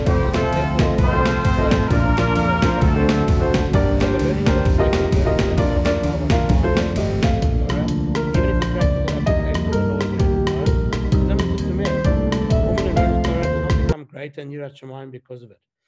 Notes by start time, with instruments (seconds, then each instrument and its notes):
0.05 fingered electric bass F1, tonewheel organ F3 A3 C4, horn section G3 C4 G4, upright piano C4 F4 A4 C5, kick, ride
0.33 horn section A3 C4 F4 A4, upright piano C4 F4 A4 C5, snare, ride
0.52 fingered electric bass D2, ride
0.79 upright piano C4 F4 A4 D#5, kick, snare, ride
0.98 fingered electric bass C2, horn section C4 F4 A4 C5, kick, ride
1.11 upright piano C4 F4 A4 C5
1.26 snare, ride
1.43 fingered electric bass G#1, horn section C4 C5, kick, ride
1.57 upright piano C4 F4 A4 D#5
1.69 fingered electric bass A1, horn section C4 C5, kick, snare, ride
1.88 fingered electric bass A#1, upright piano A#2 D4 F4 A#4 D5, horn section A#3 D4 F4 A#4, tonewheel organ A#3 D4, kick, ride
2.16 upright piano D4 F4 A#4 D5, snare, ride
2.35 fingered electric bass F2, ride
2.62 upright piano D4 F4 A#4 C5, kick, snare, ride
2.81 fingered electric bass D2, tonewheel organ D3 F#3 A3 C4 F#4, upright piano D3, horn section A3 C4 F#4 A4, kick, ride
2.94 upright piano D4 F#4 A4 C5
3.07 horn section A3 C4 F#4 A4, snare, ride
3.28 fingered electric bass F1, kick, ride
3.40 upright piano D4 F#4 A4 C5
3.54 fingered electric bass F#1, kick, snare, ride
3.73 fingered electric bass G1, upright piano G2 D4 G4 A#4 D5, tonewheel organ A#3 D4 G4, kick, ride
4.00 upright piano D4 G4 A#4 C5, snare, ride
4.19 fingered electric bass D2, ride
4.45 upright piano D4 G4 A#4 C5, kick, snare, ride
4.65 fingered electric bass F1, tonewheel organ F3 C4 D#4, kick, ride
4.78 upright piano F4 G4 A#4 D#5
4.93 snare, ride
5.12 fingered electric bass D#1, kick, ride
5.25 upright piano F4 G4 A#4 D#5
5.39 fingered electric bass E1, kick, snare, ride
5.57 fingered electric bass F2, upright piano D4 F4 A#4 D5, tonewheel organ D4, kick, ride
5.84 upright piano D4 F4 A#4 D5, snare, ride
6.03 fingered electric bass D#2, ride
6.30 upright piano D4 F4 A#4 F5, kick, snare, ride
6.49 fingered electric bass F2, tonewheel organ A3 C4, kick, ride
6.63 upright piano C4 F4 A4 C5
6.77 upright piano F4 D5, snare, ride
6.96 fingered electric bass G#1, upright piano G4 D#5, ride
7.23 fingered electric bass A1, upright piano A4 F5, kick, snare, ride
7.42 fingered electric bass A#1, tonewheel organ F3 A#3 D4, kick, closed hi-hat
7.69 fingered electric bass C2, upright piano F3 A#3 D4, cross-stick, closed hi-hat
7.88 fingered electric bass D2, closed hi-hat
8.15 upright piano A#4, cross-stick, closed hi-hat
8.34 fingered electric bass A#1, upright piano F3 A#3 D4 C5, kick, closed hi-hat
8.62 cross-stick, closed hi-hat
8.79 fingered electric bass C#2, upright piano D5, kick, closed hi-hat
9.08 fingered electric bass D2, cross-stick, closed hi-hat
9.26 fingered electric bass D#2, tonewheel organ G3 D#4, upright piano G3 A#3 D#4 D#5, kick, closed hi-hat
9.54 fingered electric bass F2, cross-stick, closed hi-hat
9.68 upright piano A4
9.72 fingered electric bass G2, upright piano A#4, closed hi-hat
10.01 cross-stick, closed hi-hat
10.19 fingered electric bass D#2, upright piano G4, kick, closed hi-hat
10.47 cross-stick, closed hi-hat
10.62 upright piano A4 A#4
10.66 fingered electric bass A#1, kick, closed hi-hat
10.93 fingered electric bass B1, cross-stick, closed hi-hat
11.12 fingered electric bass C2, upright piano G3 C4 D#4, tonewheel organ G3 C4, kick, closed hi-hat
11.39 fingered electric bass F2, cross-stick, closed hi-hat
11.58 fingered electric bass D#2, closed hi-hat
11.85 upright piano C5, cross-stick, closed hi-hat
12.04 fingered electric bass C2, upright piano E3 A3 A#3 D4 D5, tonewheel organ E3 G3 C4 D4 A4, kick, closed hi-hat
12.32 cross-stick, closed hi-hat
12.50 fingered electric bass D#1, upright piano E5, kick, closed hi-hat
12.78 fingered electric bass E1, cross-stick, closed hi-hat
12.96 fingered electric bass F2, upright piano F3 A3 C4 F5, tonewheel organ C4 F4, kick, closed hi-hat
13.24 fingered electric bass C2, cross-stick, closed hi-hat
13.42 fingered electric bass D#2, upright piano C5, closed hi-hat
13.70 fingered electric bass D2, kick, cross-stick, closed hi-hat
13.89 fingered electric bass C2, tonewheel organ G#3 E4 G4 A#4, upright piano A#4, kick, closed hi-hat